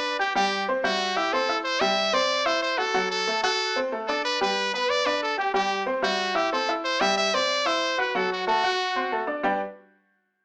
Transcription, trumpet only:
Already playing: B4
0.19 G4
0.36 G4
0.84 F#4
1.16 G4
1.33 A4
1.64 C5
1.80 E5
2.14 D5
2.46 C5
2.62 C5
2.78 A4
3.11 A4
3.43 A4
4.08 A4
4.25 B4
4.42 B4
4.74 B4
4.89 D5
5.06 B4
5.23 A4
5.39 G4
5.55 G4
6.04 F#4
6.36 G4
6.52 A4
6.84 C5
7.01 E5
7.17 E5
7.34 D5
7.66 C5
7.99 B4
8.16 A4
8.32 F#4
8.47 F#4

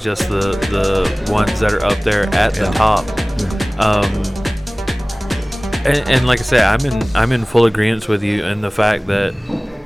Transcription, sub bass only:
0.31 G1
0.41 G1
0.53 G1
0.74 G1
0.84 G1
0.95 G1
1.16 G1
1.26 G1
1.38 G1
1.59 G1
1.69 G1
1.80 G1
2.02 G1
2.12 G1
2.23 G1
2.44 G1
2.54 G1
2.65 G1
2.87 G1
2.97 G1
3.08 G1
3.29 G1
3.39 G1
3.50 G1
3.72 G1
3.82 G1
3.93 G1
4.14 G1
4.24 G1
4.36 G1
4.57 G1
4.67 G1
4.78 G1
4.99 G1
5.09 G1
5.21 G1
5.42 G1
5.52 G1
5.63 G1
5.85 G1
5.95 G1
6.06 G1
6.27 G1
6.37 G1
6.48 G1
6.70 G1
6.80 G1
6.91 G1
7.01 G1

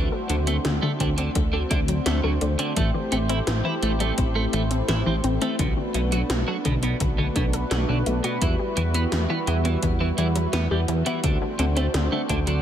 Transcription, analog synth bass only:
0.29 D2
0.65 D2
1.00 D2
1.36 D2
1.71 D2
2.06 D2
2.24 D2
2.42 D2
2.77 A1
3.12 A1
3.47 A1
3.83 A1
4.18 A1
4.53 A1
4.89 A1
5.06 A1
5.24 A1
5.59 B1
5.95 B1
6.30 B1
6.65 B1
7.01 B1
7.36 B1
7.71 B1
7.89 B1
8.06 B1
8.42 E2
8.77 E2
9.12 E2
9.47 E2
9.83 E2
10.18 E2
10.53 E2
10.71 E2
10.89 E2
11.24 D2
11.59 D2
11.94 D2
12.30 D2

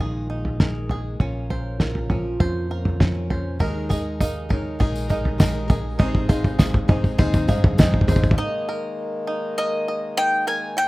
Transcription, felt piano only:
3.60 D#2 D#3 G#3 D#4 A#4 D#5
3.90 G#3 D#4 A#4 D#5
4.20 G#3 D#4 A#4 F5
4.50 G#3 D#4 A#4 C#5
4.80 G#3 D#4 A#4 D#5
5.09 G#3 D#4 A#4 D#5
5.38 G#3 D#4 A#4 D#5
5.69 G#3 D#4 A#4 D#5
5.98 G#1 C3 G#3 D#4 C5 D#5
6.28 G#3 D#4 C5 F5
6.58 G#3 D#4 C5 F5
6.89 G#3 D#4 C5 D#5
7.18 G#3 D#4 C5 D#5
7.48 G#3 D#4 C5 D#5 F5
7.78 G#3 D#4 C5 D#5 G5
8.08 G#3 D#4 C5 D#5 G#5

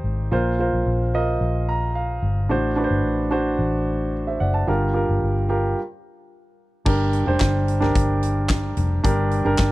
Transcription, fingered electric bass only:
0.04 G#1
0.32 A#1
0.73 A#1
0.86 A#1
1.41 A#1
2.22 G1
2.50 A1
2.91 G1
3.05 A1
3.59 A1
4.41 F#1
4.68 G1
5.09 G1
5.22 G1
6.86 G1
7.27 F1
7.41 G1
7.95 G1
8.77 F1
9.05 G1
9.45 G1
9.59 G1

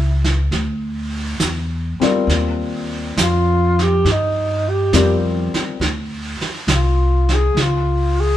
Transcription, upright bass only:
Already playing: C#2
0.51 D2
1.40 E2
2.00 muted upright bass stroke
2.27 D#2
3.17 F2
4.04 G2
4.93 F2
5.54 muted upright bass stroke
5.79 D2
6.40 muted upright bass stroke
6.67 C2
7.55 C#2

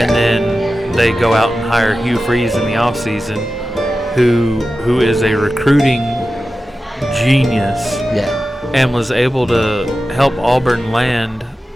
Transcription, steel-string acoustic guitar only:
0.09 D5
0.93 A#4
2.15 C5
2.54 D5
2.95 A#4
3.35 C5
3.77 D5
4.17 C5
4.60 A#4
5.00 A4
5.79 F5
7.02 D5
7.44 F5
7.85 D#5
7.91 D5
7.99 D#5
8.27 D5
9.48 C5
9.55 D5
9.62 C5
9.88 A#4
10.70 A#4

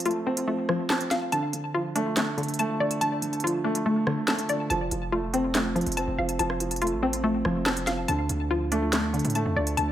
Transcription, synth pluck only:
Already playing: F3 F5 A5
0.06 F4
0.27 C4
0.48 A3
0.69 F3
0.90 A5
1.11 F5
1.32 A5
1.74 F4
1.96 D4
2.17 A3
2.38 D3
2.59 A5
2.80 D5
3.01 A5
3.44 F4
3.64 D4
3.86 A3
4.07 D3
4.28 A5
4.49 D5
4.70 A5
5.12 F4
5.34 C4
5.55 A3
5.75 F3
5.97 A5
6.18 F5
6.39 A5
6.82 F4
7.03 C4
7.24 A3
7.45 F3
7.66 A5
7.87 F5
8.08 A5
8.51 F4
8.72 D4
8.93 A3
9.14 D3
9.35 A5
9.56 D5
9.77 A5

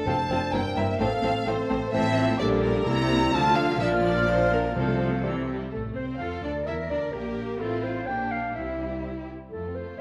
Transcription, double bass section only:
0.06 F1
0.30 F1
0.53 G1
0.76 G1
0.99 A1
1.23 A1
1.47 A1
1.69 A1
1.92 A1
2.39 A#1
2.86 C2
3.33 D2
3.79 A#1
4.76 C2
5.73 A1
5.97 C2
6.20 F2
6.44 D2
6.67 E2
6.91 D2
7.13 A#1
7.59 A1
8.07 A#1
8.54 C2
9.52 F2

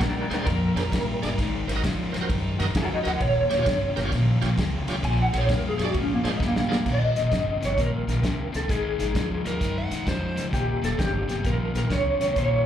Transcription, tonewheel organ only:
0.30 G#4 C5
0.38 D4 G#4 C5
0.76 D4 G#4 C5
1.22 D4 G#4 D5
1.68 A#4 C5
1.76 F#4 A#4 D#5
2.12 A#4 C5
2.21 F#4 A#4 C5
2.59 F#4 A#4 D#5
3.03 F#4 A#4 D#5
3.50 G4 C#5
3.58 F4 G4 C#5
3.96 G4 A#4
4.03 F4 G4 C#5
4.41 F4 G4 C#5
4.88 F4 G4 C#5
5.32 G#4 C5
5.41 D4 G#4 C5
5.78 G#4 C5
5.84 D4 G#4 D5
6.23 D4 G#4 C5
6.69 D4 G#4 A#4

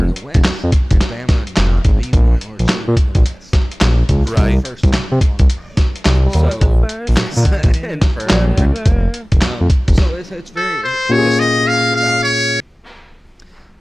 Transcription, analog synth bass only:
Already playing: F1
0.35 F1
0.45 F2
0.63 F2
0.91 F1
1.57 F1
1.85 G#1
2.13 A#1
2.59 A#1
2.69 A#2
2.88 A#2
3.16 A#1
3.81 A#1
4.09 C#2
4.37 C2
4.84 C2
4.93 C3
5.11 C3
5.40 C2
6.06 C2
6.34 D#2
6.62 A#1
7.08 A#1
7.18 A#2
7.37 A#2
7.64 A#1
8.31 A#1
8.58 C#2
8.86 F1
9.32 F1
9.43 F2
9.60 F2
9.89 F1

